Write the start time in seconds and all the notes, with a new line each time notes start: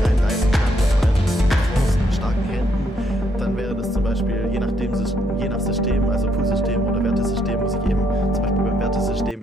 Already playing: F3 A3 C4 A4 D5
0.05 F3, kick, closed hi-hat, ride
0.17 G1 F3, closed hi-hat
0.30 A3, snare, open hi-hat, ride
0.42 G1 F3, closed hi-hat
0.53 F3, kick, snare, clap, closed hi-hat, ride
0.66 A3, snare, closed hi-hat
0.78 G1 F3, snare, open hi-hat, ride
0.91 G1 F3, closed hi-hat
1.03 A3, kick, closed hi-hat, ride
1.15 G2 F3, snare, closed hi-hat, ride
1.27 F3, open hi-hat
1.39 G1 A3, closed hi-hat, ride
1.51 F3, kick, snare, clap, closed hi-hat
1.64 F3, closed hi-hat, high tom
1.76 G1 A3, open hi-hat, mid tom, ride
1.88 G1 F3, closed hi-hat, mid tom, ride
2.00 G1 G2 D3 G3 A#3 D4 A#4 D5, impact
2.13 G3
2.25 A#3
2.37 G3
2.49 G3
2.61 A#3
2.73 G3
2.86 G3
2.98 A#3
3.10 G3
3.22 G3
3.35 A#3
3.47 G3
3.59 G3
3.71 A#3
3.83 G3
3.95 G1 G3
4.08 A#3
4.20 G3
4.32 G3
4.44 A#3
4.57 G3
4.69 G3
4.81 A#3
4.93 G3
5.05 G3
5.17 A#3
5.30 G3
5.42 G3
5.54 A#3
5.66 G3
5.78 G3
5.90 G1 A#3 A4
6.03 G3
6.15 G3
6.27 A#3
6.39 G3
6.52 G3
6.64 A#3
6.76 G3
6.88 G3
7.00 A#3
7.13 G3
7.25 G3
7.37 A#3
7.49 G3
7.61 G3
7.74 A#3
7.86 G1 G3
7.98 G3
8.10 A#3
8.22 G3
8.35 G3
8.47 A#3
8.59 G3
8.71 G3
8.83 A#3
8.96 G3
9.08 G3
9.20 A#3